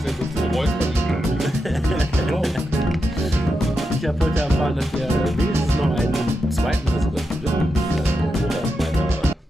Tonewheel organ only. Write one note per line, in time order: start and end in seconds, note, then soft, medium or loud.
0.35 0.52 D#3 medium
0.35 0.53 G#3 medium
0.35 0.53 C#4 medium
0.35 0.53 F#4 loud
0.80 0.91 D#3 medium
0.80 0.91 G#3 medium
0.80 0.92 C#4 medium
0.80 0.92 F#4 medium
1.09 1.47 D#3 medium
1.09 1.48 G#3 medium
1.09 1.48 C#4 medium
1.09 1.48 F#4 medium
2.12 2.35 D#3 medium
2.12 2.35 G#3 medium
2.12 2.35 C#4 medium
2.12 2.35 F#4 loud
2.71 2.88 D#3 medium
2.71 2.89 G#3 medium
2.71 2.89 C#4 medium
2.71 2.89 G#4 loud
3.17 3.28 D#3 medium
3.17 3.28 G#3 medium
3.17 3.28 C#4 medium
3.17 3.28 F#4 medium
3.45 3.84 D#3 medium
3.45 3.84 G#3 medium
3.45 3.84 C#4 medium
3.45 3.85 D#4 medium
4.48 4.71 D#3 medium
4.48 4.71 G#3 medium
4.48 4.71 C#4 medium
4.48 4.72 F#4 medium
5.08 5.25 D#3 medium
5.08 5.25 G#3 medium
5.08 5.25 C#4 medium
5.08 5.26 F#4 loud
5.53 5.64 D#3 medium
5.53 5.64 G#3 medium
5.53 5.65 C#4 medium
5.53 5.65 G#4 medium
5.83 6.21 D#3 medium
5.83 6.21 G#3 medium
5.83 6.21 C#4 medium
5.83 6.22 F#4 medium
6.86 7.08 D#3 medium
6.86 7.08 G#3 medium
6.86 7.08 C#4 medium
6.86 7.09 F#4 loud
7.45 7.62 D#3 medium
7.45 7.62 G#3 medium
7.45 7.62 C#4 medium
7.45 7.63 F#4 loud
7.91 8.01 D#3 medium
7.91 8.02 G#3 medium
7.91 8.02 C#4 medium
7.91 8.02 F#4 medium
8.20 8.58 D#3 medium
8.20 8.58 G#3 medium
8.20 8.58 C#4 medium
8.20 8.59 G#4 medium
8.35 8.62 F5 medium
8.65 9.20 C#5 medium
9.23 9.33 D#3 medium
9.23 9.33 G#3 medium
9.23 9.33 C#4 medium
9.23 9.33 D#4 loud